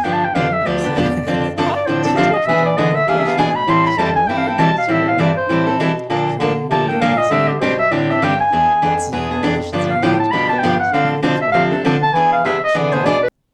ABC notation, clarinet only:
X:1
M:4/4
L:1/8
Q:"Swing" 1/4=198
K:Am
V:1 name="Clarinet"
(3g a g f e d4- | d2 z d c d f ^d | e d ^d e (3f e f ^g b | c' b a ^g (3=g f g a f |
e f d c3 z2 | z4 a g f ^d | e G c e d e g ^g- | ^g4 z4 |
d f g a b a g ^f | f A c e f z2 a | ^g f e ^d =d c d B |]